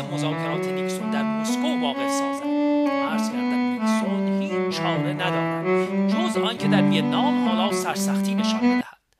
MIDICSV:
0, 0, Header, 1, 2, 480
1, 0, Start_track
1, 0, Key_signature, 2, "major"
1, 0, Tempo, 928793
1, 525, Time_signature, 3, 2, 24, 8
1, 2444, Tempo, 911854
1, 4593, End_track
2, 0, Start_track
2, 0, Title_t, "Cello"
2, 0, Program_c, 0, 42
2, 41, Note_on_c, 0, 50, 77
2, 161, Note_off_c, 0, 50, 0
2, 161, Note_on_c, 0, 52, 74
2, 276, Note_on_c, 0, 54, 77
2, 283, Note_off_c, 0, 52, 0
2, 521, Note_off_c, 0, 54, 0
2, 523, Note_on_c, 0, 57, 86
2, 758, Note_off_c, 0, 57, 0
2, 764, Note_on_c, 0, 59, 82
2, 1002, Note_off_c, 0, 59, 0
2, 1008, Note_on_c, 0, 61, 80
2, 1238, Note_off_c, 0, 61, 0
2, 1243, Note_on_c, 0, 62, 83
2, 1476, Note_off_c, 0, 62, 0
2, 1477, Note_on_c, 0, 61, 83
2, 1598, Note_off_c, 0, 61, 0
2, 1606, Note_on_c, 0, 57, 77
2, 1720, Note_off_c, 0, 57, 0
2, 1721, Note_on_c, 0, 59, 82
2, 1957, Note_off_c, 0, 59, 0
2, 1961, Note_on_c, 0, 57, 96
2, 2080, Note_off_c, 0, 57, 0
2, 2086, Note_on_c, 0, 55, 86
2, 2320, Note_off_c, 0, 55, 0
2, 2324, Note_on_c, 0, 54, 80
2, 2440, Note_off_c, 0, 54, 0
2, 2446, Note_on_c, 0, 52, 85
2, 2561, Note_on_c, 0, 50, 75
2, 2562, Note_off_c, 0, 52, 0
2, 2682, Note_off_c, 0, 50, 0
2, 2687, Note_on_c, 0, 52, 86
2, 2919, Note_off_c, 0, 52, 0
2, 2924, Note_on_c, 0, 54, 89
2, 3039, Note_off_c, 0, 54, 0
2, 3051, Note_on_c, 0, 55, 88
2, 3163, Note_off_c, 0, 55, 0
2, 3175, Note_on_c, 0, 57, 89
2, 3287, Note_off_c, 0, 57, 0
2, 3295, Note_on_c, 0, 54, 79
2, 3337, Note_off_c, 0, 54, 0
2, 3419, Note_on_c, 0, 50, 77
2, 3419, Note_on_c, 0, 55, 95
2, 3635, Note_off_c, 0, 50, 0
2, 3646, Note_on_c, 0, 59, 90
2, 3647, Note_off_c, 0, 55, 0
2, 3880, Note_off_c, 0, 59, 0
2, 3880, Note_on_c, 0, 57, 92
2, 4002, Note_off_c, 0, 57, 0
2, 4007, Note_on_c, 0, 54, 76
2, 4049, Note_off_c, 0, 54, 0
2, 4120, Note_on_c, 0, 55, 88
2, 4356, Note_off_c, 0, 55, 0
2, 4365, Note_on_c, 0, 57, 101
2, 4484, Note_off_c, 0, 57, 0
2, 4489, Note_on_c, 0, 59, 93
2, 4593, Note_off_c, 0, 59, 0
2, 4593, End_track
0, 0, End_of_file